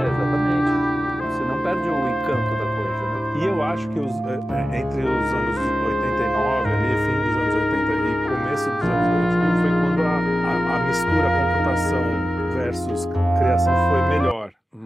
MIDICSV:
0, 0, Header, 1, 3, 480
1, 0, Start_track
1, 0, Tempo, 1153846
1, 24, Time_signature, 4, 2, 24, 8
1, 505, Tempo, 1084991
1, 3865, Tempo, 1119403
1, 4825, Tempo, 1047120
1, 6322, End_track
2, 0, Start_track
2, 0, Title_t, "Oboe"
2, 0, Program_c, 0, 68
2, 16, Note_on_c, 0, 67, 65
2, 501, Note_on_c, 0, 72, 61
2, 507, Note_off_c, 0, 67, 0
2, 1707, Note_off_c, 0, 72, 0
2, 2198, Note_on_c, 0, 70, 62
2, 2431, Note_on_c, 0, 72, 64
2, 2438, Note_off_c, 0, 70, 0
2, 2909, Note_on_c, 0, 70, 70
2, 2916, Note_off_c, 0, 72, 0
2, 3632, Note_on_c, 0, 67, 60
2, 3639, Note_off_c, 0, 70, 0
2, 3868, Note_on_c, 0, 65, 64
2, 3875, Note_off_c, 0, 67, 0
2, 4357, Note_off_c, 0, 65, 0
2, 4360, Note_on_c, 0, 70, 72
2, 5536, Note_off_c, 0, 70, 0
2, 6027, Note_on_c, 0, 72, 69
2, 6270, Note_on_c, 0, 74, 78
2, 6276, Note_off_c, 0, 72, 0
2, 6322, Note_off_c, 0, 74, 0
2, 6322, End_track
3, 0, Start_track
3, 0, Title_t, "Harp"
3, 0, Program_c, 1, 46
3, 0, Note_on_c, 1, 48, 40
3, 0, Note_on_c, 1, 57, 35
3, 0, Note_on_c, 1, 62, 35
3, 0, Note_on_c, 1, 65, 43
3, 0, Note_on_c, 1, 67, 42
3, 25, Note_on_c, 1, 38, 53
3, 45, Note_off_c, 1, 48, 0
3, 139, Note_off_c, 1, 67, 0
3, 144, Note_on_c, 1, 67, 35
3, 273, Note_on_c, 1, 64, 39
3, 385, Note_off_c, 1, 67, 0
3, 390, Note_on_c, 1, 67, 36
3, 507, Note_off_c, 1, 57, 0
3, 513, Note_on_c, 1, 57, 35
3, 630, Note_off_c, 1, 67, 0
3, 635, Note_on_c, 1, 67, 41
3, 758, Note_off_c, 1, 65, 0
3, 763, Note_on_c, 1, 65, 38
3, 867, Note_off_c, 1, 67, 0
3, 872, Note_on_c, 1, 67, 41
3, 997, Note_on_c, 1, 45, 38
3, 1006, Note_off_c, 1, 62, 0
3, 1112, Note_off_c, 1, 67, 0
3, 1117, Note_on_c, 1, 67, 40
3, 1233, Note_off_c, 1, 64, 0
3, 1238, Note_on_c, 1, 64, 34
3, 1355, Note_off_c, 1, 67, 0
3, 1360, Note_on_c, 1, 67, 39
3, 1472, Note_off_c, 1, 57, 0
3, 1477, Note_on_c, 1, 57, 35
3, 1591, Note_off_c, 1, 67, 0
3, 1597, Note_on_c, 1, 67, 39
3, 1712, Note_off_c, 1, 65, 0
3, 1717, Note_on_c, 1, 65, 43
3, 1720, Note_off_c, 1, 38, 0
3, 1837, Note_off_c, 1, 67, 0
3, 1842, Note_on_c, 1, 67, 41
3, 1954, Note_on_c, 1, 37, 54
3, 1975, Note_off_c, 1, 45, 0
3, 1976, Note_off_c, 1, 57, 0
3, 1976, Note_off_c, 1, 64, 0
3, 1977, Note_off_c, 1, 67, 0
3, 2079, Note_on_c, 1, 68, 42
3, 2204, Note_on_c, 1, 63, 40
3, 2314, Note_off_c, 1, 68, 0
3, 2319, Note_on_c, 1, 68, 42
3, 2442, Note_on_c, 1, 61, 40
3, 2555, Note_off_c, 1, 68, 0
3, 2560, Note_on_c, 1, 68, 45
3, 2668, Note_off_c, 1, 65, 0
3, 2673, Note_on_c, 1, 65, 45
3, 2781, Note_off_c, 1, 68, 0
3, 2787, Note_on_c, 1, 68, 41
3, 2907, Note_on_c, 1, 44, 43
3, 3019, Note_off_c, 1, 68, 0
3, 3025, Note_on_c, 1, 68, 42
3, 3140, Note_off_c, 1, 63, 0
3, 3145, Note_on_c, 1, 63, 40
3, 3263, Note_off_c, 1, 68, 0
3, 3268, Note_on_c, 1, 68, 39
3, 3376, Note_off_c, 1, 61, 0
3, 3381, Note_on_c, 1, 61, 39
3, 3496, Note_off_c, 1, 68, 0
3, 3501, Note_on_c, 1, 68, 45
3, 3618, Note_off_c, 1, 65, 0
3, 3623, Note_on_c, 1, 65, 47
3, 3679, Note_off_c, 1, 37, 0
3, 3743, Note_off_c, 1, 68, 0
3, 3748, Note_on_c, 1, 68, 44
3, 3870, Note_on_c, 1, 34, 58
3, 3886, Note_off_c, 1, 44, 0
3, 3987, Note_off_c, 1, 68, 0
3, 3992, Note_on_c, 1, 68, 40
3, 4115, Note_off_c, 1, 63, 0
3, 4121, Note_on_c, 1, 63, 43
3, 4242, Note_off_c, 1, 68, 0
3, 4247, Note_on_c, 1, 68, 46
3, 4364, Note_on_c, 1, 60, 46
3, 4479, Note_off_c, 1, 68, 0
3, 4484, Note_on_c, 1, 68, 46
3, 4597, Note_off_c, 1, 65, 0
3, 4602, Note_on_c, 1, 65, 44
3, 4709, Note_off_c, 1, 68, 0
3, 4714, Note_on_c, 1, 68, 46
3, 4833, Note_on_c, 1, 41, 45
3, 4949, Note_off_c, 1, 68, 0
3, 4955, Note_on_c, 1, 68, 47
3, 5066, Note_off_c, 1, 63, 0
3, 5072, Note_on_c, 1, 63, 46
3, 5085, Note_off_c, 1, 61, 0
3, 5186, Note_off_c, 1, 68, 0
3, 5192, Note_on_c, 1, 68, 51
3, 5309, Note_off_c, 1, 60, 0
3, 5315, Note_on_c, 1, 60, 49
3, 5426, Note_off_c, 1, 68, 0
3, 5431, Note_on_c, 1, 68, 46
3, 5548, Note_off_c, 1, 65, 0
3, 5554, Note_on_c, 1, 65, 47
3, 5592, Note_off_c, 1, 34, 0
3, 5666, Note_off_c, 1, 68, 0
3, 5672, Note_on_c, 1, 68, 52
3, 5781, Note_off_c, 1, 41, 0
3, 5786, Note_on_c, 1, 41, 63
3, 5805, Note_off_c, 1, 63, 0
3, 5807, Note_off_c, 1, 68, 0
3, 5913, Note_on_c, 1, 69, 46
3, 6020, Note_on_c, 1, 64, 47
3, 6142, Note_off_c, 1, 69, 0
3, 6147, Note_on_c, 1, 69, 49
3, 6261, Note_off_c, 1, 60, 0
3, 6266, Note_on_c, 1, 60, 50
3, 6322, Note_off_c, 1, 41, 0
3, 6322, Note_off_c, 1, 60, 0
3, 6322, Note_off_c, 1, 64, 0
3, 6322, Note_off_c, 1, 65, 0
3, 6322, Note_off_c, 1, 69, 0
3, 6322, End_track
0, 0, End_of_file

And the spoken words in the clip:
É, né? exatamente. O, se não perde o encanto da coisa, né? E eu acho que os, é, é, entre os anos 89, ali, fim dos anos 80 e começo dos anos 2000, foi quando a, a, a mistura computação versus criação foi melhor.